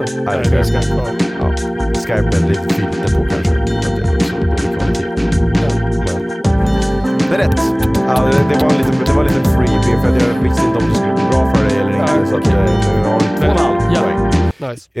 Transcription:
0.00 0.40 C3 medium
0.00 0.41 A3 medium
0.00 0.43 G4 medium
0.07 closed hi-hat medium
0.07 shaker medium
0.30 shaker soft
0.44 0.84 A1 medium
0.44 0.99 F3 medium
0.44 0.99 A#3 medium
0.44 1.00 G4 medium
0.44 kick loud
0.44 closed hi-hat medium
0.44 shaker soft
0.68 triangle medium
0.82 1.02 G1 medium
0.82 closed hi-hat medium
0.82 shaker medium
1.02 3.40 F3 medium
1.02 3.41 A#3 medium
1.02 shaker soft
1.08 3.43 G4 medium
1.19 snare loud
1.19 closed hi-hat medium
1.19 shaker medium
1.41 kick medium
1.57 closed hi-hat medium
1.57 shaker loud
1.79 1.93 A1 medium
1.79 shaker soft
1.95 closed hi-hat medium
1.95 shaker medium
2.17 2.31 A1 loud
2.17 shaker soft
2.32 2.52 E2 medium
2.32 snare soft
2.32 closed hi-hat medium
2.32 shaker medium
2.54 closed hi-hat soft
2.54 shaker soft
2.70 snare loud
2.70 closed hi-hat medium
2.70 shaker medium
2.92 snare soft
2.92 shaker soft
3.07 3.27 G1 medium
3.07 kick medium
3.07 closed hi-hat medium
3.07 shaker medium
3.30 snare soft
3.30 shaker soft
3.44 3.84 A1 loud
3.44 3.99 F3 medium
3.44 3.99 A#3 medium
3.44 4.00 G4 medium
3.44 kick loud
3.44 closed hi-hat medium
3.44 shaker medium
3.67 closed hi-hat soft
3.67 triangle medium
3.82 4.02 G1 medium
3.82 closed hi-hat medium
3.82 shaker medium
4.02 6.40 F3 medium
4.02 6.42 A#3 medium
4.02 kick medium
4.02 shaker soft
4.08 6.43 G4 medium
4.20 snare loud
4.20 closed hi-hat medium
4.20 shaker medium
4.42 kick medium
4.57 snare soft
4.57 closed hi-hat medium
4.57 shaker medium
4.79 4.93 A1 medium
4.79 snare soft
4.79 shaker soft
4.95 closed hi-hat medium
4.95 shaker medium
5.17 6.04 A1 medium
5.17 snare soft
5.17 shaker soft
5.32 kick medium
5.32 closed hi-hat medium
5.32 shaker medium
5.55 snare loud
5.55 shaker soft
5.70 closed hi-hat medium
5.70 shaker soft
5.92 shaker soft
6.07 closed hi-hat medium
6.07 shaker medium
6.29 shaker soft
6.44 6.84 A1 loud
6.44 6.99 C3 medium
6.44 6.66 G3 medium
6.44 6.99 A3 medium
6.44 7.00 G4 medium
6.44 kick loud
6.44 closed hi-hat medium
6.44 shaker medium
6.66 triangle medium
6.82 7.02 G1 medium
6.82 closed hi-hat medium
6.82 shaker loud
7.02 9.40 C3 medium
7.02 9.41 A3 medium
7.02 7.13 C4 medium
7.02 shaker soft
7.07 9.43 G4 medium
7.19 snare loud
7.19 closed hi-hat medium
7.19 shaker soft
7.42 kick medium
7.57 7.78 E4 medium
7.57 closed hi-hat medium
7.57 shaker medium
7.79 7.93 A1 medium
7.79 shaker soft
7.95 8.16 G3 medium
7.95 closed hi-hat medium
7.95 shaker soft
8.17 8.30 A1 loud
8.17 shaker soft
8.32 8.52 E2 medium
8.32 snare soft
8.32 closed hi-hat medium
8.32 shaker medium
8.54 8.63 C4 medium
8.54 closed hi-hat soft
8.54 shaker soft
8.70 snare loud
8.70 closed hi-hat medium
8.70 shaker soft
8.92 snare soft
8.92 shaker soft
9.07 9.27 G1 medium
9.07 9.28 E4 medium
9.07 kick medium
9.07 closed hi-hat medium
9.07 shaker medium
9.30 snare medium
9.30 shaker soft
9.44 9.84 A1 loud
9.44 9.98 C3 medium
9.44 9.66 G3 medium
9.44 9.99 A3 medium
9.44 10.00 G4 medium
9.44 kick loud
9.44 closed hi-hat medium
9.44 shaker soft
9.67 closed hi-hat soft
9.67 triangle medium
9.82 10.02 G1 medium
9.82 closed hi-hat medium
9.82 shaker medium
10.02 12.40 C3 medium
10.02 12.41 A3 medium
10.02 10.13 C4 medium
10.02 kick medium
10.02 shaker soft
10.08 12.43 G4 medium
10.20 snare loud
10.20 closed hi-hat medium
10.20 shaker medium
10.42 kick medium
10.57 10.78 E4 loud
10.57 snare soft
10.57 closed hi-hat medium
10.57 shaker medium
10.79 10.93 A1 medium
10.79 snare soft
10.79 shaker soft
10.95 11.16 G3 medium
10.95 closed hi-hat medium
10.95 shaker soft
11.16 snare soft
11.16 shaker soft
11.32 kick medium
11.32 closed hi-hat medium
11.32 shaker medium
11.54 11.68 C2 medium
11.54 11.63 C4 medium
11.54 snare loud
11.54 shaker soft
11.70 closed hi-hat medium
11.70 shaker soft
11.92 shaker soft
12.07 12.28 E4 medium
12.07 closed hi-hat medium
12.07 shaker medium
12.29 shaker soft
12.44 12.84 A1 loud
12.44 12.98 F3 medium
12.44 12.66 G3 medium
12.44 12.99 A#3 medium
12.44 13.00 G4 medium
12.44 kick loud
12.44 closed hi-hat medium
12.44 shaker soft
12.67 triangle medium
12.82 13.02 G1 medium
12.82 closed hi-hat medium
12.82 shaker medium
13.02 14.51 F3 medium
13.02 14.51 A#3 medium
13.02 13.13 D4 medium
13.02 shaker soft
13.07 14.51 G4 medium
13.20 snare loud
13.20 closed hi-hat medium
13.20 shaker soft
13.42 kick medium
13.57 13.78 F4 loud
13.57 closed hi-hat medium
13.57 shaker medium
13.79 13.93 A1 medium
13.79 shaker soft
13.95 14.16 G3 medium
13.95 closed hi-hat medium
13.95 shaker soft
14.17 14.30 A1 medium
14.17 shaker soft
14.32 14.51 E2 medium
14.32 snare loud
14.32 closed hi-hat medium
14.32 shaker medium

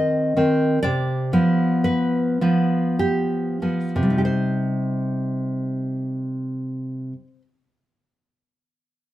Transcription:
0.00 0.35 D#3 soft
0.00 0.36 C4 soft
0.00 0.78 D#5 medium
0.36 0.78 D#3 soft
0.36 0.78 C4 soft
0.83 1.31 C3 medium
0.83 1.81 D5 medium
1.33 2.40 F3 soft
1.33 2.40 B3 medium
1.84 2.95 B4 medium
2.41 3.61 F3 soft
2.41 3.61 B3 soft
2.99 3.59 G4 medium
3.62 4.21 F3 soft
3.62 4.10 B3 soft
3.96 7.12 C3 soft
4.03 7.19 G3 soft
4.10 7.27 D#4 soft
4.18 4.24 G4 soft
4.25 7.42 C5 soft

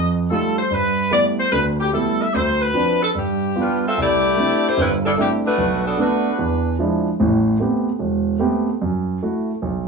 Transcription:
0.00 0.25 F2 medium
0.00 0.12 D#5 loud
0.30 0.59 G3 soft
0.30 0.59 A3 soft
0.30 0.59 D#4 soft
0.30 0.59 F4 medium
0.30 0.55 A4 medium
0.58 0.71 C5 medium
0.70 1.06 G2 medium
0.70 1.13 B4 medium
1.11 1.39 G3 soft
1.11 1.39 A3 soft
1.11 1.39 B3 soft
1.11 1.40 E4 soft
1.11 1.25 D5 medium
1.40 1.52 C5 medium
1.52 1.87 D2 medium
1.52 1.88 D3 medium
1.52 1.64 B4 medium
1.80 1.93 G4 medium
1.93 2.21 G3 soft
1.93 2.21 A3 soft
1.93 2.21 B3 soft
1.93 2.21 E4 medium
1.93 2.18 A4 medium
2.21 2.34 E5 medium
2.34 2.69 D2 medium
2.34 2.60 C5 medium
2.62 3.01 B4 medium
2.74 3.02 F3 soft
2.74 3.02 C4 soft
2.74 3.02 D4 soft
3.03 3.08 A4 medium
3.15 3.50 G2 medium
3.15 3.79 G4 medium
3.55 3.83 G3 soft
3.55 3.83 B3 soft
3.55 3.83 F4 soft
3.60 3.83 G3 medium
3.60 3.82 D4 medium
3.60 3.83 F4 medium
3.60 3.83 B4 medium
3.87 3.98 C4 medium
3.87 3.98 F4 medium
3.87 3.98 A4 medium
3.87 3.98 E5 medium
3.97 4.32 C2 medium
4.02 4.66 A3 medium
4.02 4.65 E4 medium
4.02 4.66 G4 medium
4.02 4.66 D5 loud
4.37 4.64 A3 soft
4.37 4.65 C4 soft
4.37 4.65 D4 soft
4.37 4.65 E4 medium
4.67 4.79 A3 medium
4.67 4.79 E4 medium
4.67 4.79 G4 medium
4.67 4.79 C5 medium
4.77 5.12 G1 medium
4.77 5.12 G2 medium
4.77 4.91 G3 medium
4.77 4.91 C4 medium
4.77 4.91 E4 medium
4.77 4.91 B4 medium
5.06 5.12 G3 medium
5.06 5.12 D4 medium
5.06 5.11 E4 medium
5.06 5.11 A4 medium
5.18 5.31 E3 medium
5.18 5.45 A3 soft
5.18 5.31 A3 medium
5.18 5.45 C4 soft
5.18 5.45 D4 soft
5.18 5.30 D4 medium
5.18 5.46 E4 medium
5.18 5.31 G4 medium
5.45 5.82 A3 medium
5.45 5.82 D4 medium
5.45 5.82 F#4 medium
5.45 5.82 B4 medium
5.58 5.93 B1 medium
5.86 5.99 F#3 medium
5.86 5.99 B3 medium
5.86 5.98 D4 medium
5.86 5.99 A4 medium
5.97 6.26 A3 soft
5.97 6.37 A3 medium
5.97 6.26 B3 soft
5.97 6.26 D4 medium
5.97 6.76 D4 medium
5.97 6.37 F#4 medium
5.97 6.76 B4 medium
6.39 6.74 E2 medium
6.79 7.07 F3 medium
6.79 7.07 G#3 soft
6.79 7.07 D4 soft
6.79 7.07 E4 medium
7.20 7.55 A1 medium
7.20 7.55 A2 medium
7.60 7.88 A3 soft
7.60 7.88 B3 soft
7.60 7.88 C4 soft
7.60 7.88 G4 medium
7.99 8.35 E1 medium
8.39 8.68 A3 medium
8.39 8.68 B3 soft
8.39 8.69 C4 soft
8.39 8.69 G4 medium
8.82 9.17 F#2 medium
9.23 9.50 A3 soft
9.23 9.50 E4 soft
9.23 9.50 F#4 soft
9.62 9.88 B1 soft

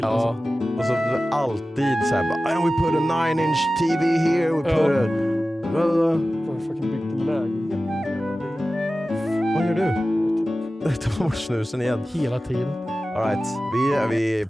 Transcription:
0.09 0.75 B2 medium
0.09 0.39 B3 medium
0.09 0.39 D4 medium
0.09 0.39 G4 medium
0.44 0.56 B3 medium
0.44 0.57 D4 medium
0.44 0.57 G4 medium
0.60 1.07 A3 medium
0.60 1.08 E4 medium
0.60 1.08 F#4 medium
0.78 1.46 D3 medium
0.78 1.44 E5 loud
1.14 1.43 A3 medium
1.14 1.43 E4 medium
1.14 1.43 F#4 medium
1.48 2.14 A2 medium
1.48 1.95 A3 medium
1.48 1.95 E4 medium
1.48 1.95 F#4 medium
1.81 2.52 G#5 loud
2.00 2.64 B3 medium
2.00 2.64 E4 medium
2.00 2.64 G#4 medium
2.18 2.83 E3 medium
2.50 3.21 A#5 loud
2.87 3.53 B2 medium
2.87 3.19 B3 medium
2.87 3.20 E4 medium
2.87 3.20 G#4 medium
3.19 3.35 B5 loud
3.36 3.84 A#3 medium
3.36 3.85 C#4 medium
3.36 3.85 F#4 medium
3.36 3.85 A#5 loud
3.57 4.22 F#3 medium
3.88 4.10 A#3 medium
3.88 4.10 C#4 medium
3.88 4.11 F#4 medium
3.88 4.47 F#5 loud
4.25 4.91 C#3 medium
4.25 4.57 A#3 medium
4.25 4.57 C#4 medium
4.25 4.58 F#4 medium
4.51 4.60 D5 medium
4.59 5.97 C#5 medium
4.76 5.40 G3 medium
4.76 5.40 C#4 medium
4.76 5.40 E4 medium
4.95 5.60 A2 medium
5.63 6.29 E3 medium
5.63 5.96 G3 medium
5.63 5.96 C#4 medium
5.63 5.96 E4 medium
6.14 6.60 F#3 medium
6.14 6.60 A3 medium
6.14 6.61 E4 medium
6.33 6.98 D3 medium
6.82 7.12 F#3 medium
6.82 7.12 A3 medium
6.82 7.12 E4 medium
7.01 7.67 A2 medium
7.19 7.65 F#3 medium
7.19 7.66 A3 medium
7.19 7.66 E4 medium
7.70 8.36 G2 medium
7.70 7.99 G3 soft
7.70 8.00 B3 medium
7.70 8.00 D4 medium
7.88 8.05 G5 medium
8.03 8.37 G3 medium
8.03 8.37 B3 medium
8.03 8.38 D4 medium
8.03 8.21 D5 medium
8.20 8.38 B4 medium
8.38 9.05 D3 medium
8.38 8.58 B4 medium
8.57 9.04 G3 medium
8.57 9.04 B3 medium
8.57 9.04 D4 medium
8.57 8.75 C#5 medium
8.73 8.91 D5 loud
8.89 9.10 D#5 medium
9.08 9.74 A2 medium
9.08 9.55 A3 medium
9.08 9.55 C#4 medium
9.08 9.55 E4 medium
9.08 9.28 C#5 medium
9.27 9.44 E5 medium
9.42 9.61 G5 loud
9.58 9.88 A3 medium
9.58 9.88 C#4 medium
9.58 9.89 E4 medium
9.58 9.77 F5 medium
9.77 10.43 E3 medium
9.77 10.00 F#5 medium
9.95 10.41 A3 medium
9.95 10.41 C#4 medium
9.95 10.41 E4 medium
10.46 11.12 A3 medium
10.46 10.67 D4 medium
10.46 10.67 F#4 medium
10.46 10.67 C#5 medium
10.80 11.27 D4 medium
10.80 11.27 F#4 medium
10.80 11.28 C#5 medium
11.16 11.81 A3 medium
11.32 11.79 D4 medium
11.32 11.79 F#4 medium
11.32 11.79 C#5 medium
11.84 12.50 B3 medium
11.84 12.05 D4 medium
11.84 12.05 F#4 medium
11.84 12.05 C#5 medium
12.18 12.48 D4 medium
12.18 12.48 F#4 soft
12.18 12.48 C#5 medium
12.53 13.19 F#3 medium
12.53 12.82 D4 medium
12.53 12.83 F#4 medium
12.53 12.83 C#5 medium
12.87 13.08 D4 medium
12.87 13.08 F#4 medium
12.87 13.08 C#5 medium
12.87 13.05 A5 medium
13.03 13.23 F#5 medium
13.22 13.88 B2 medium
13.22 13.67 G3 medium
13.22 13.67 D4 medium
13.22 13.67 G4 medium
13.22 13.42 G5 medium
13.41 13.57 A5 medium
13.55 13.74 B5 medium
13.73 13.93 C#6 loud
13.91 14.18 B2 medium
13.91 14.12 G3 medium
13.91 14.12 D4 soft
13.91 14.12 G4 medium
13.91 14.12 B5 medium
14.10 14.18 D5 medium

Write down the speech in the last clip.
Ja. Alltså. Och så alltid såhär "And we put a nine inch TV here, we Ja. put a... Jag har fucking byggt en lägenhet i min jävla bil. Vad gör du? Jag tar Ta bort snusen igen. Hela tiden. All right. vi, vi